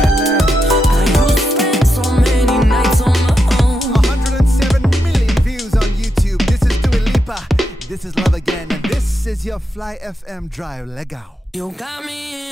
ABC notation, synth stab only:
X:1
M:4/4
L:1/16
Q:"Swing 16ths" 1/4=135
K:Am
V:1 name="Synth stab"
z6 [DEGB] z3 [DEGB] z4 z | z6 [CGAB] z [CGAB] [CGAB] z6 | z16 | z16 |
z16 | z16 | z16 |]